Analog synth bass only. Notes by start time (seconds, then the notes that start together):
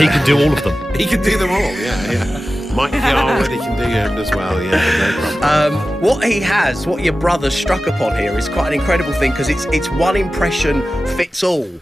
0.10 A#1
0.32 A#2
0.44 A#1
0.66 A#1
0.89 F#1
1.11 F#1
1.23 F#1
1.34 F#1
1.56 F#1
1.90 F#1
2.13 F#2
2.24 F#1
2.47 F#1
2.69 G#1
2.92 G#1
3.03 G#1
3.14 G#1
3.37 G#1
3.71 G#1
3.93 G#2
4.04 G#1
4.27 G#1
4.49 D#2
4.72 D#2
4.83 D#2
4.95 D#2
5.17 D#2
5.40 G#1
5.51 G#1
5.74 G#2
5.85 G#1
6.08 G#1
6.30 G#1
6.41 G#1
6.64 G#1
6.75 G#1
6.98 G#1
7.09 G#1
7.20 G#1
7.43 G#1
7.66 G#1
7.88 G#2
8.11 A#1
8.33 A#1
8.56 A#1
8.78 A#1
8.89 A#1
9.12 A#1
9.23 A#1
9.46 A#1
9.69 A#1
9.91 F1
10.13 F1
10.36 F1
10.59 F1
10.70 F1
10.92 F1
11.04 F1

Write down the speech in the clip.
He can do all of them. he can do them all. Yeah, yeah. Mike Yarwood, he can do him as well. Yeah, no problem. Um, what he has, what your brother struck upon here, is quite an incredible thing because it's it's one impression fits all.